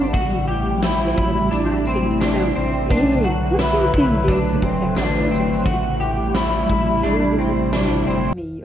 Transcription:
Already playing: G1 D3 G3 B3 D4 F#5
0.13 A1 C3 A3 E4 F#4, kick, closed hi-hat
0.48 G4
0.70 G5
0.83 E4, snare, closed hi-hat
1.17 A1 E4, kick
1.51 A1 D4, closed hi-hat
1.87 C4
2.21 D4, snare, closed hi-hat
2.55 A1 C4
2.90 B1 D3 F#3 D4 B4, kick, closed hi-hat
3.24 F#4
3.59 E4, snare, closed hi-hat
3.93 B1 E4, kick
4.28 D4, kick, closed hi-hat
4.62 F#1 C4, kick
4.96 A1 D4, snare, closed hi-hat
5.31 G1 C4
5.65 A1 C3 G3 E4 F#4, kick, closed hi-hat
6.00 G4
6.35 E4, snare, closed hi-hat
6.70 A1 E4, kick
7.03 A1 D4, closed hi-hat
7.38 C4
7.73 D4, snare, closed hi-hat
8.07 G1 C4

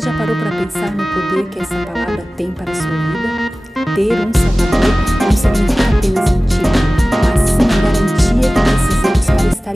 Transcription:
0.02 D#3
0.51 F3
0.75 F3
0.99 D#4
1.36 C4
1.60 F3
1.71 F3
1.95 A#3
2.08 G#3
2.67 F3
2.80 D#3
2.90 D#3
3.15 A#3
3.38 A#3
3.76 C4
3.87 D#3
4.10 F3
4.34 F1 F3, kick, closed hi-hat, downlifter, shaker
4.59 F3, closed hi-hat, shaker
4.72 F1 G#3 F4 G4 D#5, snare, shaker
4.83 D#4, snare, clap, closed hi-hat, shaker
5.07 D#1, closed hi-hat, shaker
5.20 G#3 C4 F4 G4 G5, snare, shaker
5.30 F1, kick, closed hi-hat, shaker
5.44 F1 F3 G#3 F4 G4 D#5, kick
5.54 F3, closed hi-hat, shaker
5.68 snare, shaker
5.79 F1 A#3, snare, clap, closed hi-hat, shaker
5.92 G#3, kick
6.03 closed hi-hat, shaker
6.16 G#3 F4 G4 F5, shaker
6.26 F1, kick, closed hi-hat, shaker
6.50 F3, closed hi-hat, shaker
6.64 F1 D#3 G#3 F4 G4 D#5, snare, shaker
6.75 D#3, snare, clap, closed hi-hat, shaker
6.98 D#1 A#3, kick, closed hi-hat, shaker
7.12 G#3 F4 G4 D#5, snare, shaker
7.23 A#3, kick, closed hi-hat, shaker
7.36 F1, kick
7.47 closed hi-hat, shaker
7.60 snare, shaker
7.70 F1 D#3, clap, closed hi-hat, shaker
7.84 snare
7.94 closed hi-hat, shaker
8.08 shaker
8.18 F1 F3, kick, closed hi-hat, shaker
8.43 F3, closed hi-hat, shaker
8.56 F1 G#3 F4 G4 D#5, snare, shaker
8.66 D#4, snare, clap, closed hi-hat, shaker
8.91 D#1, closed hi-hat, shaker
9.04 G#3 C4 F4 G4 G5, snare, shaker
9.15 F1, kick, closed hi-hat, shaker
9.28 F1 F3 G#3 F4 G4 D#5, kick
9.38 F3, closed hi-hat, shaker

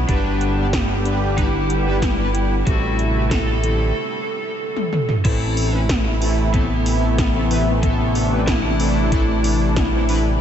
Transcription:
Already playing: B3
0.08 G1 G2 D3 G3 B3 D4 G4 B4, kick, closed hi-hat
0.41 closed hi-hat
0.57 G2 G3 B3 D4 G4 D5
0.73 kick, snare, closed hi-hat
1.05 G2 G3 B3 D4 G4 B4, closed hi-hat
1.37 G2 G3 B3 D4 E4 G4 B4, kick, closed hi-hat
1.70 closed hi-hat
1.86 G2 G3 B3 D4 G4 B4
2.02 kick, snare, closed hi-hat
2.18 G2 G3 B3 D4 G4 B4
2.35 closed hi-hat
2.66 A1 A2 C3 G3 A3 C4 E4 F#4 A4, kick, closed hi-hat
2.99 closed hi-hat
3.15 A2 A3 C4 E4 G4 B4
3.31 A4, kick, snare, closed hi-hat
3.63 D3 A3 C4 E4 G4 A4, closed hi-hat
4.76 high tom
4.93 mid tom
5.09 mid tom
5.24 A1 A2 C3 E3 A3 C4 E4 A4, kick, closed hi-hat, crash
5.57 open hi-hat
5.73 A2 E3 A3 C4 E4 B4
5.89 kick, snare, closed hi-hat
6.21 A2 E3 A3 C4 E4 A4, open hi-hat
6.54 A2 E3 A3 B3 C4 E4 A4, kick, closed hi-hat
6.86 open hi-hat
7.18 kick, snare, closed hi-hat
7.34 A2 E3 A3 C4 E4 A4
7.50 A2 E3 A3 C4 E4 B4, open hi-hat
7.83 A2 E3 A3 B3 D4 E4 A4, kick, closed hi-hat
8.15 open hi-hat
8.31 A2 E3 A3 C4 E4 B4
8.47 E4, kick, snare, closed hi-hat
8.79 A2 E3 A3 C4 E4 A4, open hi-hat
9.12 A2 E3 A3 C4 E4 A4, kick, closed hi-hat
9.44 open hi-hat
9.76 kick, snare, closed hi-hat
9.92 A2 E3 A3 C4 E4 A4
10.09 E3 A3 C4 E4 B4, open hi-hat

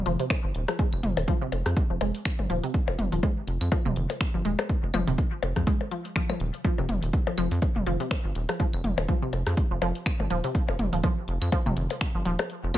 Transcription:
0.06 F1 F3, closed hi-hat
0.20 C3, closed hi-hat
0.30 finger snap, kick, closed hi-hat, percussion blips
0.44 G1
0.55 D#1, closed hi-hat
0.68 F3, cross-stick, closed hi-hat, percussion blips
0.79 G#3, kick, closed hi-hat
0.93 F1, claves
1.03 F1, closed hi-hat, mid tom
1.17 D#1, closed hi-hat, percussion blips
1.28 F3, kick, closed hi-hat
1.41 C3
1.52 F1, closed hi-hat, percussion blips
1.66 F2, cross-stick, closed hi-hat
1.77 kick, closed hi-hat
1.90 F1 F3
2.01 F1 G#3, closed hi-hat, percussion blips
2.15 closed hi-hat
2.25 finger snap, kick, closed hi-hat, claves
2.39 G1, mid tom, percussion blips
2.50 D#1 F3, closed hi-hat
2.63 C3, closed hi-hat
2.74 kick, closed hi-hat
2.88 F1, percussion blips
2.99 F1, closed hi-hat, mid tom
3.12 D#1 F3, closed hi-hat
3.23 G#3, kick, closed hi-hat, percussion blips
3.47 F1, closed hi-hat
3.61 F2, closed hi-hat, claves
3.72 F3, kick, closed hi-hat, percussion blips
3.85 F1 C3, mid tom
3.96 F1, closed hi-hat
4.10 closed hi-hat, percussion blips
4.21 finger snap, kick, closed hi-hat
4.34 G1 F3
4.45 D#1 G#3, closed hi-hat
4.59 cross-stick, closed hi-hat, percussion blips
4.69 kick, closed hi-hat
4.83 F1
4.94 F1 F3, closed hi-hat, mid tom, percussion blips, claves
5.07 D#1 C3, closed hi-hat
5.18 kick, closed hi-hat
5.43 F1, closed hi-hat, percussion blips
5.56 F2 F3, kick, cross-stick, closed hi-hat
5.67 G#3, kick, closed hi-hat
5.81 percussion blips
5.91 F3, closed hi-hat
6.05 closed hi-hat
6.16 F3, finger snap, kick, closed hi-hat
6.29 F3, mid tom, percussion blips, claves
6.40 D#1, closed hi-hat
6.54 closed hi-hat
6.64 F3, kick, closed hi-hat
6.78 F1 C3, percussion blips
6.89 F1, closed hi-hat, mid tom
7.03 D#1, closed hi-hat
7.13 kick, closed hi-hat
7.27 F3, percussion blips
7.38 F1 F3, closed hi-hat, claves
7.51 F2, closed hi-hat
7.62 kick, closed hi-hat, percussion blips
7.76 F1, mid tom
7.86 F1 F3, closed hi-hat
8.00 C3, closed hi-hat
8.11 finger snap, kick, closed hi-hat, percussion blips
8.25 G1
8.35 D#1, closed hi-hat
8.49 F3, cross-stick, closed hi-hat, percussion blips
8.60 F3, kick, closed hi-hat
8.73 F1, claves
8.84 F1, closed hi-hat, mid tom
8.98 D#1, closed hi-hat, percussion blips
9.08 F3, kick, closed hi-hat
9.22 C3
9.33 F1, closed hi-hat, percussion blips
9.47 F2, cross-stick, closed hi-hat
9.57 kick, closed hi-hat
9.71 F1 F3
9.82 F1 F3, closed hi-hat, percussion blips
9.95 closed hi-hat
10.06 finger snap, kick, closed hi-hat, claves
10.20 G1, mid tom, percussion blips
10.30 D#1 F3, closed hi-hat
10.44 C3, closed hi-hat
10.55 kick, closed hi-hat
10.68 F1, percussion blips
10.79 F1, closed hi-hat, mid tom
10.93 D#1 F3, closed hi-hat
11.04 F3, kick, closed hi-hat, percussion blips
11.28 F1, closed hi-hat
11.41 F2, closed hi-hat, claves
11.52 F3, kick, closed hi-hat, percussion blips
11.66 F1 C3, mid tom
11.77 F1, closed hi-hat
11.90 closed hi-hat, percussion blips
12.01 finger snap, kick, closed hi-hat
12.15 G1 F3
12.25 D#1 F3, closed hi-hat
12.39 cross-stick, closed hi-hat, percussion blips
12.50 closed hi-hat
12.64 F1
12.74 closed hi-hat

